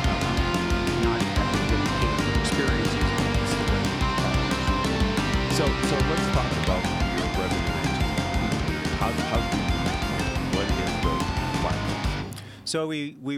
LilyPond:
<<
  \new Staff \with { instrumentName = "Overdriven electric guitar" } { \time 4/4 \key f \mixolydian \tempo 4 = 180 <f' f''>2.~ <f' f''>8 r8 | <c' c''>8 <d' d''>4 <c' c''>4 <bes bes'>4 <bes bes'>8~ | <bes bes'>2.~ <bes bes'>8 r8 | <c' c''>8 <d' d''>4 <c' c''>4 <a a'>4 <g g'>8~ |
<g g'>2.~ <g g'>8 r8 | f''8 g''8 f''8 f''8 g''8 f''8 f''8 g''8 | f''8 f''4 r2 g''8 | f''8 g''8 f''8 g''8 f''8 c''8 r8 d''8 |
f''8 g''8 c'''8 a''4. r4 | r1 | }
  \new Staff \with { instrumentName = "Distorted electric guitar" } { \clef bass \time 4/4 \key f \mixolydian <f, c f>4 <f, c f>8 <f, c f>8 <f, c f>4 <bes, f bes>8 <bes, f bes>8 | <g, d g>4 <g, d g>8 <g, d g>8 <g, d g>4 <g, d g>8 <g, d g>8 | <g, d g>4 <g, d g>8 <g, d g>8 <g, d g>4 <g, d g>8 <c g c'>8 | <c g c'>4 <c g c'>8 <c g c'>8 <c g c'>4 <c g c'>8 <c g c'>8 |
<c g c'>4 <c g c'>8 <c g c'>8 <c g c'>4 <c g c'>8 <c g c'>8 | r1 | r1 | r1 |
r1 | r1 | }
  \new Staff \with { instrumentName = "Distorted electric guitar" } { \clef bass \time 4/4 \key f \mixolydian <f, c f>4 <f, c f>8 <f, c f>8 <f, c f>4 <bes, f bes>8 <bes, f bes>8 | <g, d g>4 <g, d g>8 <g, d g>8 <g, d g>4 <g, d g>8 <g, d g>8 | <g, d g>4 <g, d g>8 <g, d g>8 <g, d g>4 <g, d g>8 <c g c'>8 | <c g c'>4 <c g c'>8 <c g c'>8 <c g c'>4 <c g c'>8 <c g c'>8 |
<c g c'>4 <c g c'>8 <c g c'>8 <c g c'>4 <c g c'>8 <c g c'>8 | <f, c f>8 <f, c f>8 <f, c f>8 <f, c f>8 <f, c f>8 <f, c f>8 <f, c f>8 <f, c f>8 | <f, c f>8 <f, c f>8 <f, c f>8 <f, c f>8 <ees bes ees'>8 <ees bes ees'>8 <ees bes ees'>8 <ees bes ees'>8 | <f, c f>8 <f, c f>8 <f, c f>8 <f, c f>8 <f, c f>8 <f, c f>8 <f, c f>8 <f, c f>8 |
<f, c f>8 <f, c f>8 <f, c f>8 <f, c f>8 <f, c f>8 <f, c f>8 <aes, ees aes>8 <aes, ees aes>8 | <g, d g>8 r2. r8 | }
  \new Staff \with { instrumentName = "Distorted electric guitar" } { \clef bass \time 4/4 \key f \mixolydian <f, c f>4 <f, c f>8 <f, c f>8 <f, c f>4 <bes, f bes>8 <bes, f bes>8 | <g, d g>4 <g, d g>8 <g, d g>8 <g, d g>4 <g, d g>8 <g, d g>8 | <g, d g>4 <g, d g>8 <g, d g>8 <g, d g>4 <g, d g>8 <c g c'>8 | <c g c'>4 <c g c'>8 <c g c'>8 <c g c'>4 <c g c'>8 <c g c'>8 |
<c g c'>4 <c g c'>8 <c g c'>8 <c g c'>4 <c g c'>8 <c g c'>8 | <f, c f>8 <f, c f>8 <f, c f>8 <f, c f>8 <f, c f>8 <f, c f>8 <f, c f>8 <f, c f>8 | <f, c f>8 <f, c f>8 <f, c f>8 <f, c f>8 <ees bes ees'>8 <ees bes ees'>8 <ees bes ees'>8 <ees bes ees'>8 | <f, c f>8 <f, c f>8 <f, c f>8 <f, c f>8 <f, c f>8 <f, c f>8 <f, c f>8 <f, c f>8 |
<f, c f>8 <f, c f>8 <f, c f>8 <f, c f>8 <f, c f>8 <f, c f>8 <aes, ees aes>8 <aes, ees aes>8 | <g, d g>8 r2. r8 | }
  \new Staff \with { instrumentName = "Picked electric bass" } { \clef bass \time 4/4 \key f \mixolydian f,,8 f,,8 f,,8 f,,8 f,,8 f,,8 bes,,8 g,8 | g,,8 g,,8 g,,8 g,,8 d,8 g,,8 d,8 d,8 | g,,8 g,,8 g,,8 g,,8 g,,8 g,,8 g,,8 c,8 | c,8 c,8 c,8 c,8 g,8 c,8 g,8 g,,8 |
c,8 c,8 c,8 c,8 c,8 c,8 c,8 ees,8 | f,,8 f,,8 f,,4 f,,4 f,,8 c,8 | f,,8 f,,8 f,,8 d,8 ees,8 ees,8 ees,4 | f,,8 f,,8 f,,4 f,,4 f,,8 c,8 |
f,,8 f,,8 f,,8 f,,8 f,,8 a,,8 aes,,4 | g,,8 r2. r8 | }
  \new DrumStaff \with { instrumentName = "Drums" } \drummode { \time 4/4 <cymc bd>8 sn8 <cymc bd>8 sn8 <cymc bd>8 sn8 <cymc bd>8 sn8 | <cymc bd>8 sn8 <cymc bd>8 sn8 <cymc bd>8 sn8 <cymc bd>8 sn8 | <cymc bd>8 sn8 <cymc bd>8 sn8 <cymc bd>8 sn8 <cymc bd>8 sn8 | <cymc bd>8 sn8 <cymc bd>8 sn8 <cymc bd>8 sn8 <cymc bd>8 sn8 |
<cymc bd>8 sn8 <cymc bd>8 sn8 <cymc bd>8 sn8 <bd sn>8 sn8 | <hho bd>8 sn8 <hho bd>8 sn16 bd16 <hho bd>8 sn16 bd16 <hho bd>8 sn8 | <hho bd>8 sn8 <hho bd>8 sn16 bd16 <hho bd>8 sn16 bd16 <hho bd>8 sn8 | <hho bd>8 sn8 <hho bd>8 sn16 bd16 <hho bd>8 sn16 bd16 <hho bd>8 sn8 |
<hho bd>8 sn8 <hho bd>8 sn16 bd16 <hho bd>8 sn16 bd16 <bd sn>8 sn8 | <cymc bd>4 r4 r4 r4 | }
>>